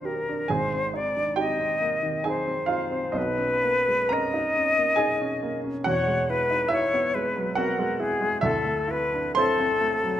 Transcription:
Already playing: D#1 D#2 A#3 D4 F4 G4 A#4 C5 A#5 C6
0.05 G4 A#4
0.29 D4
0.48 G#1 G#2 G#4 C5 G#5
0.74 C4
0.93 D#4 D5
1.16 D4
1.36 D#4 G4 D#5 G5
1.60 C4
1.81 A#3
2.03 D#3
2.24 D#4 G#4 C5 G#5
2.47 C4
2.66 D#4 F4 F5
2.91 C4
3.12 B1 B2 D#4 D#5
3.17 B4
3.38 C#4
3.63 A#3
3.88 G#3
4.09 C#4 A#4 A#5
4.13 D#5
4.34 D#4
4.55 C#4
4.78 A#3
4.96 D#4 G#4 G#5
5.21 C#4
5.43 A#3
5.64 C#4
5.84 E1 E2 F#4 C#5 F#5
6.07 G#3
6.30 E4 B4
6.51 D#4
6.68 E4 E5
6.73 C#5
6.94 B3
7.14 G#3 B4
7.36 F#3
7.55 B3 F#4 A#4 F#5
7.79 G#3
7.99 E4 G#4
8.21 G#3
8.41 D2 E4 A4 E5
8.64 A3
8.88 E4 B4
9.14 D4
9.35 E4 A4 C5 C6
9.60 C4
9.81 A3
10.03 F#3

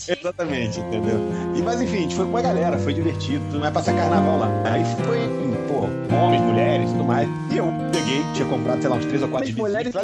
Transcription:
0.47 F2
0.75 F3
1.03 G#3
1.31 F3
1.59 F2
1.87 F3
2.17 A#3
2.44 F3
2.72 G2
3.00 D#3
3.29 A#3
3.57 D#3
3.85 G2 G3 A#3 D4 F4
4.14 G3
4.42 G#2
4.69 A#2
4.97 C3 E3 C4 E4 G4
5.26 E3
5.53 D3
5.82 C3
6.09 A#2 F3 A#3 D4 F4
6.38 F3
6.67 A#3
6.94 F3
7.22 D#3
7.50 A#3
7.79 C4
7.93 D#4
8.07 A#3
8.36 G4
8.65 G4
8.93 D3 D#4
9.22 D#3

